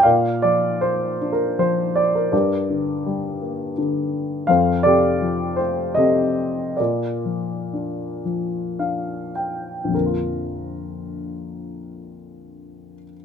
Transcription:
0.03 A#2 A#4 D5 F5
0.42 F3 D5
0.81 A#3 C5
1.21 D4
1.33 A#4
1.59 F3 C5
1.96 D5
2.15 A#4
2.32 G2 G4 A#4 D5
2.70 D3
3.06 G3
3.42 A#3
3.78 D3
4.47 F2 A4 C5 F5
4.83 C3 G4 A4 D5
5.21 F3
5.56 A3 C5
5.95 C3 G4 A4 D#5
6.77 A#2 F4 A#4 D5
7.25 F3
7.73 D4
8.25 F3
8.79 D4 F5
9.35 G5
9.84 A#1
9.89 F2
9.93 D3 A#4
9.98 F3
10.02 A#3
10.06 F4

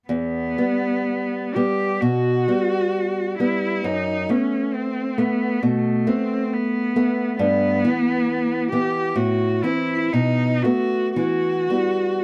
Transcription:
0.08 E2 B3
0.58 G3 B3
1.54 G3 B3 G4
2.01 B2 F#4
2.48 G3 B3
3.39 G3 B3 E4
3.84 F#2 D#4
4.29 A3 B3 C#4
4.73 C4
5.17 A3 B3
5.62 B2 A3
6.07 A3 B3 C4
6.53 B3
6.96 A3 B3
7.39 G2 B3
7.85 E3 B3
8.72 E3 B3 G4
9.16 A2 F#4
9.63 E3 C4 E4
10.12 B2 D#4
10.62 A3 B3 F#4
11.16 E3 F#4
11.70 G3 B3

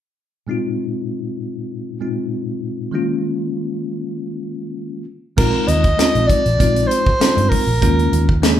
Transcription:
0.47 A#2 G#3 C4 D#4
0.51 F4
2.00 A#2 G#3 C4 D#4 F4
2.91 D#3 G#3 A#3 C#4 F4
5.37 A#1 G#3 C4 D#4 F4 A#4, kick, crash
5.68 D#2 D#5, closed hi-hat
5.84 kick, closed hi-hat
5.97 G#3 C4 D#4 F4, snare, closed hi-hat
6.15 A#1, closed hi-hat
6.27 D5, kick, closed hi-hat
6.46 A#1, closed hi-hat
6.59 A#1 G#3 C4 D#4 F4, kick, closed hi-hat
6.76 closed hi-hat
6.87 C5, closed hi-hat
7.07 kick
7.20 G#3 C4 D#4 F4, snare, closed hi-hat
7.37 G2, closed hi-hat
7.49 A#4, muted fingered electric bass stroke, kick, open hi-hat
7.67 A#1
7.81 D#2 G#3 A#3 C#4 F4, kick, closed hi-hat
7.99 closed hi-hat
8.12 D#2, closed hi-hat
8.29 kick
8.42 G#3 A#3 C#4 G#4, snare, closed hi-hat

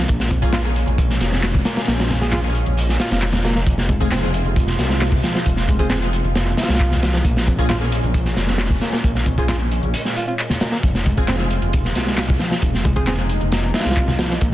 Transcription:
Already playing: G#3
0.08 A#1 A#2 A#3 C#4, kick, closed hi-hat
0.20 snare, closed hi-hat
0.31 C4, kick, closed hi-hat, high conga
0.42 A#3 C#4 F4 G#4, kick, closed hi-hat
0.53 F4, snare, clap, closed hi-hat, low conga
0.64 A#3 C#4 F4 G#4, closed hi-hat
0.76 closed hi-hat
0.86 A#1, closed hi-hat, high conga
0.98 kick, closed hi-hat
1.10 snare, closed hi-hat
1.21 F1, snare, closed hi-hat
1.32 C4, snare, closed hi-hat
1.43 snare, clap, closed hi-hat, open hi-hat
1.54 kick, closed hi-hat, high conga
1.65 A#3, snare, closed hi-hat
1.76 A#3, snare, closed hi-hat
1.88 A#1 A#3, snare, closed hi-hat
1.99 snare, closed hi-hat
2.10 C4, snare, closed hi-hat, high conga
2.21 F4 G#4, snare, closed hi-hat
2.32 F4 G#4, snare, clap, closed hi-hat, low conga
2.43 A#3 C#4 F4 G#4, closed hi-hat
2.55 closed hi-hat
2.66 A#1, closed hi-hat, high conga
2.77 closed hi-hat
2.89 snare, closed hi-hat
3.00 F4, snare, closed hi-hat
3.11 F1 C4 F4, snare, closed hi-hat
3.22 snare, clap, closed hi-hat
3.32 snare, closed hi-hat, high conga
3.44 A#3, snare, closed hi-hat
3.55 A#3, snare, closed hi-hat
3.67 F1 C3 F3 F4, kick, closed hi-hat
3.78 snare, closed hi-hat
3.89 G#3, kick, closed hi-hat, high conga
4.00 G#3 C4 F4 G#4, kick, closed hi-hat
4.11 C4, snare, clap, closed hi-hat, low conga
4.22 G#3 C4 F4 G#4, closed hi-hat
4.34 closed hi-hat
4.45 F1, closed hi-hat, high conga
4.56 kick, closed hi-hat
4.67 snare, closed hi-hat
4.79 C2, snare, closed hi-hat
4.90 G#3, snare, closed hi-hat
5.01 snare, clap, closed hi-hat, open hi-hat
5.12 kick, closed hi-hat, high conga
5.23 F3, snare, closed hi-hat
5.35 F3, snare, closed hi-hat
5.46 F1 F3, kick, closed hi-hat
5.57 snare, closed hi-hat
5.67 G#3, kick, closed hi-hat, high conga
5.79 G#3 C4 F4 G#4 C5, kick, closed hi-hat
5.90 C4 G#4, snare, clap, closed hi-hat, low conga
6.02 G#3 C4 F4 G#4, closed hi-hat
6.13 closed hi-hat
6.24 F1, closed hi-hat, high conga
6.35 snare, closed hi-hat
6.47 closed hi-hat
6.57 F4, snare, closed hi-hat
6.63 snare, closed hi-hat
6.69 C2 G#3, snare, closed hi-hat
6.75 snare, closed hi-hat
6.80 kick, clap, closed hi-hat
6.91 snare, closed hi-hat, high conga
7.03 F3, snare, closed hi-hat
7.13 F3, snare, closed hi-hat
7.25 A#1 A#2 G#3 A#3 C#4, kick, closed hi-hat
7.36 snare, closed hi-hat
7.47 C4, kick, closed hi-hat, high conga
7.58 A#3 C#4 F4 G#4, kick, closed hi-hat
7.69 F4, snare, clap, closed hi-hat, low conga
7.81 A#3 C#4 F4 G#4, closed hi-hat
7.92 closed hi-hat
8.03 A#1, closed hi-hat, high conga
8.14 kick, closed hi-hat
8.25 snare, closed hi-hat
8.37 F1, snare, closed hi-hat
8.48 C4, snare, closed hi-hat
8.58 snare, clap, closed hi-hat, open hi-hat
8.70 kick, closed hi-hat, high conga
8.81 A#3, snare, closed hi-hat
8.93 A#3, snare, closed hi-hat
9.04 A#1 A#3, kick, closed hi-hat
9.15 snare, closed hi-hat
9.26 C4, kick, closed hi-hat, high conga
9.38 A#3 C#4 F4 G#4 C5, kick, closed hi-hat
9.48 F4 G#4, snare, clap, closed hi-hat, low conga
9.61 closed hi-hat
9.71 closed hi-hat
9.83 A#1, closed hi-hat, high conga
9.94 closed hi-hat
10.05 snare, closed hi-hat
10.16 F4, closed hi-hat
10.27 C4 F4, closed hi-hat
10.39 clap, closed hi-hat
10.50 snare, closed hi-hat, high conga
10.60 A#3, snare, closed hi-hat
10.72 A#3, snare, closed hi-hat
10.83 F1 C3 F3 F4, kick, closed hi-hat
10.95 snare, closed hi-hat
11.06 G#3, kick, closed hi-hat, high conga
11.17 G#3 C4 F4 G#4, kick, closed hi-hat
11.28 C4, snare, clap, closed hi-hat, low conga
11.39 G#3 C4 F4 G#4, closed hi-hat
11.50 closed hi-hat
11.62 F1, closed hi-hat, high conga
11.73 kick, closed hi-hat
11.84 snare, closed hi-hat
11.95 C2, snare, closed hi-hat
12.07 G#3, snare, closed hi-hat
12.18 snare, clap, closed hi-hat, open hi-hat
12.28 kick, closed hi-hat, high conga
12.39 F3, snare, closed hi-hat
12.51 F3, snare, closed hi-hat
12.62 F1 F3 D#4, kick, closed hi-hat
12.74 snare, closed hi-hat
12.84 G#3, kick, closed hi-hat, high conga
12.96 G#3 C4 F4 G#4 C5, kick, closed hi-hat
13.07 C4 G#4, snare, clap, closed hi-hat, low conga
13.18 G#3 C4 F4 G#4, closed hi-hat
13.29 closed hi-hat
13.40 F1, closed hi-hat, high conga
13.52 snare, closed hi-hat
13.63 closed hi-hat
13.74 F4, snare, closed hi-hat
13.79 snare, closed hi-hat
13.85 C2 G#3, snare, closed hi-hat
13.91 snare, closed hi-hat
13.96 kick, clap, closed hi-hat
14.08 snare, closed hi-hat, high conga
14.19 F3, snare, closed hi-hat
14.30 F3, snare, closed hi-hat
14.41 A#1 A#2 G#3 A#3 C#4, kick, closed hi-hat

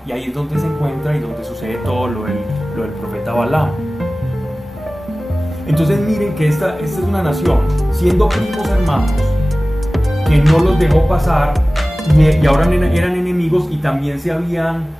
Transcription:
0.55 G2 A#2 G3 A4 A5
0.77 D3
0.88 G4
0.98 A#4
1.31 D5
1.41 C5
1.63 A3
1.74 A#4
1.84 G2 D5
2.06 A#3
2.27 G2 C5
2.49 D3
2.61 A#4
2.71 A#4
3.04 A4
3.14 C5
3.35 A#3 A#4
3.57 G2
3.79 A#3
4.00 F2 F3 C4 C5
4.22 C3
4.33 A4
4.44 C5
4.77 D#5
4.86 D5
5.08 A3
5.20 C5
5.30 F2 D#5
5.51 C4
5.73 F2 D5
5.95 C3
6.06 C5
6.16 C5
6.49 A#4
6.59 A4
6.81 A3
6.92 G4
7.02 F2 F4
7.24 C4 A4
7.45 G1 G2 G3 D4 G4 A4 A5, kick, closed hi-hat
7.67 D3
7.78 G4, closed hi-hat
7.89 D2 A#4
8.10 G1, kick, closed hi-hat
8.21 D5
8.32 A#2 C5 G5, clap
8.53 A3, cross-stick, closed hi-hat
8.59 closed hi-hat
8.64 G1 A#4, kick, closed hi-hat
8.70 closed hi-hat
8.75 G2 D5
8.86 A#2, closed hi-hat
8.96 G1 A#3 F5
9.08 closed hi-hat
9.18 G2 C5, closed hi-hat
9.40 D3
9.51 A#4, closed hi-hat
9.62 A#4
9.83 closed hi-hat
9.94 G2 A4, kick
10.04 C5 G5, closed hi-hat
10.26 F1 A#3 A#4, kick
10.48 G2 A5, clap
10.59 G1, kick, closed hi-hat
10.69 G1 A#3 G5
10.81 closed hi-hat
10.91 F1 F2 F3 F4 C5, kick, closed hi-hat
11.12 C3
11.24 A4, closed hi-hat
11.34 C5
11.55 F1, kick, closed hi-hat
11.68 D#5
11.77 C2 D5 F5, clap
11.99 A3, cross-stick, closed hi-hat
12.04 closed hi-hat
12.10 F1 C5, kick, closed hi-hat
12.15 closed hi-hat
12.20 F2 C5 D#5
12.32 F2, closed hi-hat
12.42 F1 C4 D#5
12.53 closed hi-hat
12.63 F2 D5, closed hi-hat
12.85 F2 C3
12.96 C5, closed hi-hat

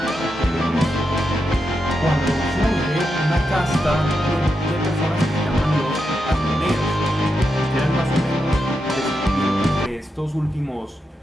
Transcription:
Already playing: E3 A3 C4 E4 A4 C5 E5
0.07 E5, crash
0.24 A3 C4 E4
0.43 E2 E3 A3 C4 E4, kick, crash
0.61 A3 C4 E4 D5
0.78 F#1 A2 E3 A3 C4 E4 C5, crash
0.82 snare
1.16 E3 A3 C4 E4, crash
1.35 A3 C4 E4
1.52 F1 F3 G#3 C4 F4 G#4 F5 C6, kick, crash
1.69 G#3 C4 F4
1.90 A#5, crash
2.07 G#3 C4 F4
2.26 F3 G#3 C4 F4, snare, crash
2.62 F3 G#3 C4 F4 G#5, kick, crash
2.80 G#3 C4 F4
3.00 G5, crash
3.17 G#3 C4 F4
3.35 C2 F3 G#3 C4 F4, kick, crash
3.54 G#3 C4 F4 F5
3.72 G1 F3 G#3 C4 F4 D#5, snare, crash
4.10 F3 G#3 C4 F4, crash
4.28 G#3 C4 F4
4.46 G#1 G#2 D#3 G#3 C4 D#4, kick, crash
4.65 G#3 C4 D#4, snare
4.85 crash
5.02 G#3 C4 D#4
5.19 G#2 D#3 G#3 C4 D#4, snare, crash
5.56 D#3 G#3 C4 D#4 C5, kick, crash
5.64 D5
5.73 C4 D#4 C5
5.77 G#3
5.95 D#5, crash
6.13 G#3 C4 D#4
6.31 D#2 D#3 G#3 C4 D#4 D5, kick, crash
6.49 G#3 C4 D#4
6.67 G#1 G#2 D#3 G#3 C4 D#4, snare, crash
6.73 C5
7.04 D#3 G#3 C4 D#4, crash
7.22 G#3 C4 D#4, snare
7.39 C2 C3 G3 C4 D4, kick, crash
7.44 D4 G4 D5
7.58 G3 C4 D4
7.62 snare
7.79 crash
7.97 G3 C4 D4
8.15 C3 G3 C4 D4, snare, crash
8.52 C3 G3 C4 D4 C5, kick, crash
8.70 G3 C4 D4
8.90 E5, crash
9.07 G3 C4 D4
9.26 G2 C3 G3 C4 D4 D5, kick, crash
9.44 G3 C4 D4
9.62 G1 C3 G3 C4 D4, snare, crash

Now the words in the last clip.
antes de Cristo cuando surge una casta de, de personas que se llaman los asmoneos, que eran más o menos descendientes de estos últimos